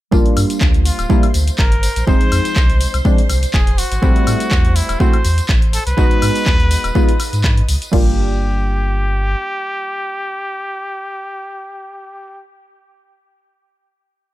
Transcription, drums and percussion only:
0.12 kick, tambourine
0.26 closed hi-hat
0.37 open hi-hat, tambourine, high woodblock
0.50 closed hi-hat, tambourine
0.61 kick, clap, tambourine
0.74 closed hi-hat
0.85 open hi-hat, tambourine
0.99 closed hi-hat, tambourine, high woodblock
1.10 kick, tambourine
1.23 closed hi-hat, high woodblock
1.34 open hi-hat, tambourine
1.48 closed hi-hat, tambourine
1.59 kick, clap, tambourine
1.72 closed hi-hat
1.83 open hi-hat, tambourine
1.96 closed hi-hat, tambourine
2.07 kick, tambourine
2.21 closed hi-hat
2.32 open hi-hat, tambourine, high woodblock
2.45 closed hi-hat, tambourine
2.56 kick, clap, tambourine
2.70 closed hi-hat
2.81 open hi-hat, tambourine
2.94 closed hi-hat, tambourine, high woodblock
3.05 kick, tambourine
3.18 closed hi-hat
3.30 open hi-hat, tambourine, high woodblock
3.43 closed hi-hat, tambourine
3.54 kick, clap, tambourine
3.67 closed hi-hat
3.78 open hi-hat, tambourine
3.92 closed hi-hat, tambourine
4.03 kick, tambourine
4.16 closed hi-hat
4.27 open hi-hat, tambourine, high woodblock
4.40 closed hi-hat, tambourine
4.51 kick, clap, tambourine
4.65 closed hi-hat
4.76 open hi-hat, tambourine
4.89 closed hi-hat, tambourine, high woodblock
5.00 kick, tambourine
5.13 closed hi-hat, high woodblock
5.25 open hi-hat, tambourine
5.38 closed hi-hat, tambourine
5.49 kick, clap, tambourine
5.62 closed hi-hat
5.73 open hi-hat, tambourine
5.87 closed hi-hat, tambourine
5.98 kick, tambourine
6.11 closed hi-hat
6.22 open hi-hat, tambourine, high woodblock
6.35 closed hi-hat, tambourine
6.46 kick, clap, tambourine
6.60 closed hi-hat
6.71 open hi-hat, tambourine
6.84 closed hi-hat, tambourine, high woodblock
6.95 kick, tambourine
7.09 closed hi-hat
7.20 open hi-hat, tambourine, high woodblock
7.33 closed hi-hat, tambourine
7.44 kick, clap, tambourine
7.57 closed hi-hat
7.69 open hi-hat, tambourine
7.82 closed hi-hat, tambourine
7.93 kick, crash

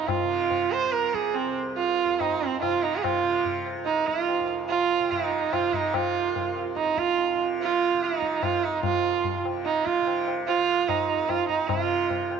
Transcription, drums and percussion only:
0.08 tabla na, tabla ge
0.51 tabla tin, tabla ge
0.72 tabla na
0.93 tabla te
1.04 tabla te
1.14 tabla ke
1.25 tabla te
1.35 tabla na
1.78 tabla tin
2.20 tabla na, tabla ge
2.42 tabla te
2.62 tabla na, tabla ge
2.83 tabla te
3.04 tabla na, tabla ge
3.45 tabla tin, tabla ge
3.66 tabla na
3.87 tabla te
3.98 tabla te
4.08 tabla ke
4.18 tabla te
4.29 tabla na
4.70 tabla tin
4.91 tabla na
5.11 tabla na, tabla ge
5.32 tabla te
5.53 tabla na, tabla ge
5.73 tabla ge
5.94 tabla na, tabla ge
6.36 tabla tin, tabla ge
6.56 tabla na
6.77 tabla te
6.87 tabla te
6.98 tabla ke
7.08 tabla te
7.18 tabla te
7.39 tabla te
7.60 tabla tin
8.02 tabla te
8.12 tabla te
8.22 tabla ke
8.33 tabla te
8.43 tabla na, tabla ge
8.63 tabla te
8.83 tabla na, tabla ge
9.24 tabla tin, tabla ge
9.45 tabla na
9.66 tabla te
9.76 tabla te
9.87 tabla ke
9.97 tabla te
10.07 tabla na
10.28 tabla na
10.48 tabla tin
10.89 tabla na, tabla ge
11.09 tabla te
11.29 tabla na, tabla ge
11.48 tabla ge
11.69 tabla na, tabla ge
12.10 tabla tin, tabla ge
12.31 tabla na

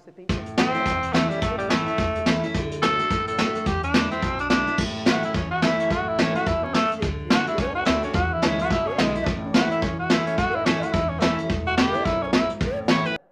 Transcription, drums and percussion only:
0.29 kick, closed hi-hat
0.46 closed hi-hat
0.58 snare, closed hi-hat
0.74 closed hi-hat
0.86 kick, closed hi-hat
1.03 closed hi-hat
1.14 snare, closed hi-hat
1.31 closed hi-hat
1.42 kick, closed hi-hat
1.59 closed hi-hat
1.70 snare, closed hi-hat
1.87 closed hi-hat
1.98 kick, closed hi-hat
2.15 closed hi-hat
2.26 snare, closed hi-hat
2.43 closed hi-hat
2.54 kick, closed hi-hat
2.71 closed hi-hat
2.82 snare, closed hi-hat
2.99 closed hi-hat
3.10 kick, closed hi-hat
3.27 closed hi-hat
3.38 snare, closed hi-hat
3.55 closed hi-hat
3.66 kick, closed hi-hat
3.83 closed hi-hat
3.94 snare, closed hi-hat
4.11 closed hi-hat
4.22 kick, closed hi-hat
4.39 closed hi-hat
4.50 snare, closed hi-hat
4.67 closed hi-hat
4.78 kick, crash
5.06 snare, closed hi-hat
5.23 closed hi-hat
5.34 kick, closed hi-hat
5.62 snare, closed hi-hat
5.80 closed hi-hat
5.90 kick, closed hi-hat
6.19 snare, closed hi-hat
6.35 closed hi-hat
6.47 kick, closed hi-hat
6.74 snare, closed hi-hat
6.91 closed hi-hat
7.02 kick, closed hi-hat
7.30 snare, closed hi-hat
7.47 closed hi-hat
7.58 kick, closed hi-hat
7.86 snare, closed hi-hat
8.03 closed hi-hat
8.14 kick, closed hi-hat
8.42 snare, closed hi-hat
8.59 closed hi-hat
8.71 kick, closed hi-hat
8.98 snare, closed hi-hat
9.15 closed hi-hat
9.26 kick, closed hi-hat
9.54 snare, closed hi-hat
9.71 closed hi-hat
9.82 kick, closed hi-hat
10.10 snare, closed hi-hat
10.27 closed hi-hat
10.38 kick, closed hi-hat
10.66 snare, closed hi-hat
10.83 closed hi-hat
10.94 kick, closed hi-hat
11.22 snare, closed hi-hat
11.38 closed hi-hat
11.50 kick, closed hi-hat
11.78 snare, closed hi-hat
11.94 closed hi-hat
12.05 kick, closed hi-hat
12.33 snare, closed hi-hat
12.49 closed hi-hat
12.61 kick, closed hi-hat
12.88 snare, closed hi-hat
13.05 closed hi-hat

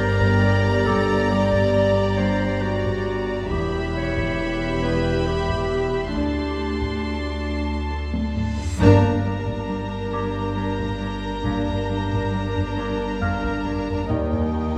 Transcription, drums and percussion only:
0.20 taiko
0.86 taiko
1.52 taiko
2.84 taiko
3.51 taiko
4.17 taiko
5.49 taiko
6.15 taiko
6.81 taiko
8.14 taiko high
8.35 taiko low-mid
8.58 taiko low
8.81 taiko
9.46 taiko
10.79 taiko
11.45 taiko
11.67 taiko low
12.11 taiko
12.55 taiko low
13.21 taiko low
13.43 taiko
13.65 taiko low
13.87 taiko low
14.10 taiko
14.32 taiko low

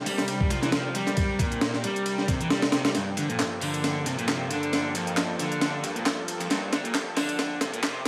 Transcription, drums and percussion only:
0.06 closed hi-hat, open hi-hat
0.18 snare, closed hi-hat
0.28 closed hi-hat, ride
0.40 kick
0.50 closed hi-hat, ride
0.62 snare, closed hi-hat
0.72 snare, closed hi-hat, ride
0.95 closed hi-hat, ride
1.07 snare, closed hi-hat
1.17 kick, closed hi-hat, ride
1.39 kick, closed hi-hat, ride
1.52 closed hi-hat
1.61 snare, closed hi-hat, ride
1.74 snare
1.84 closed hi-hat, ride
1.96 closed hi-hat
2.06 closed hi-hat, ride
2.18 snare
2.28 kick, closed hi-hat, ride
2.41 closed hi-hat
2.50 snare, closed hi-hat, ride
2.62 snare, ride
2.72 snare, closed hi-hat, ride
2.85 snare, closed hi-hat, ride
2.95 snare, closed hi-hat, ride
3.17 closed hi-hat, ride
3.30 closed hi-hat
3.39 snare, clap, closed hi-hat, ride
3.61 closed hi-hat, open hi-hat
3.74 closed hi-hat
3.84 snare, closed hi-hat, ride
4.06 closed hi-hat, ride
4.19 closed hi-hat
4.28 snare, clap, closed hi-hat, ride
4.51 closed hi-hat, ride
4.63 closed hi-hat
4.73 snare, closed hi-hat, ride
4.95 closed hi-hat, ride
5.07 closed hi-hat
5.17 snare, clap, closed hi-hat, ride
5.39 closed hi-hat, ride
5.52 closed hi-hat
5.61 snare, closed hi-hat, ride
5.84 closed hi-hat, ride
5.96 closed hi-hat
6.06 snare, clap, closed hi-hat, ride
6.28 closed hi-hat, ride
6.40 closed hi-hat, ride
6.50 snare, closed hi-hat, ride
6.73 snare, closed hi-hat, ride
6.85 closed hi-hat
6.95 snare, clap, closed hi-hat, ride
7.17 snare, closed hi-hat, open hi-hat
7.29 closed hi-hat
7.39 snare, closed hi-hat, ride
7.61 snare, closed hi-hat, ride
7.74 closed hi-hat
7.83 snare, clap, closed hi-hat, ride

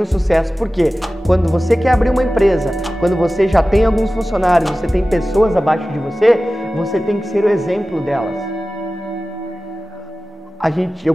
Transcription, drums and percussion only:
0.11 kick, closed hi-hat
0.34 closed hi-hat
0.57 closed hi-hat
0.80 closed hi-hat
0.85 closed hi-hat
0.91 closed hi-hat
0.97 closed hi-hat
1.02 clap, closed hi-hat
1.25 kick, closed hi-hat
1.48 closed hi-hat
1.71 closed hi-hat
1.93 kick, closed hi-hat
2.16 closed hi-hat
2.39 closed hi-hat
2.61 closed hi-hat, open hi-hat
2.67 closed hi-hat
2.73 closed hi-hat
2.79 closed hi-hat
2.84 clap, closed hi-hat
3.07 closed hi-hat
3.30 closed hi-hat
3.53 kick, closed hi-hat
3.75 kick, closed hi-hat
3.98 closed hi-hat
4.21 closed hi-hat
4.43 closed hi-hat
4.49 closed hi-hat
4.55 closed hi-hat
4.61 closed hi-hat
4.66 clap, closed hi-hat
4.89 kick, closed hi-hat
5.11 closed hi-hat
5.34 closed hi-hat

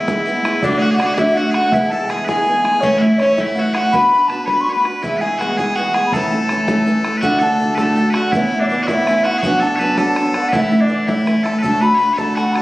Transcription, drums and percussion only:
0.08 bodhran
0.45 bodhran
0.63 bodhran
1.00 bodhran
1.18 bodhran
1.54 bodhran
1.72 bodhran
2.10 bodhran
2.29 bodhran
2.65 bodhran
2.83 bodhran
3.20 bodhran
3.38 bodhran
3.75 bodhran
3.93 bodhran
4.30 bodhran
4.48 bodhran
4.85 bodhran
5.04 bodhran
5.41 bodhran
5.59 bodhran
5.94 bodhran
6.12 bodhran
6.49 bodhran
6.68 bodhran
7.05 bodhran
7.23 bodhran
7.41 bodhran
7.78 bodhran
8.14 bodhran
8.33 bodhran
8.52 bodhran
8.88 bodhran
9.07 bodhran
9.25 bodhran
9.43 bodhran
9.61 bodhran
9.98 bodhran
10.16 bodhran
10.34 bodhran
10.53 bodhran
10.72 bodhran
11.08 bodhran
11.27 bodhran
11.46 bodhran
11.64 bodhran
11.82 bodhran
12.18 bodhran
12.37 bodhran
12.55 bodhran

